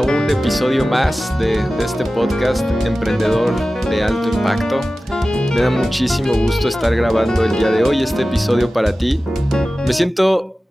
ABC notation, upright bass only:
X:1
M:4/4
L:1/8
Q:"Swing" 1/4=238
K:Bb
V:1 name="Upright bass" clef=bass
A,,2 (3G,, E,, C,, B,,2 D,2 | [K:Ebm] ^A,,2 =D,,2 ^C,, z =B,,,2 | B,,, z A,,,2 =G,,,2 B,,,2 | A,,,2 C,,2 E,,2 (3G,, E,, C,, |
B,,2 A,,2 G,,2 F,,2 | E,,2 D,,2 =C,,2 =G,,,2 | F,,, z A,,,2 B,,,2 =D,,2 | E,,2 F,,2 G,,2 E,,2 |
F,,2 A,,2 B,,2 F,,2 | E,,2 D,,2 G,,,2 B,,,2 |]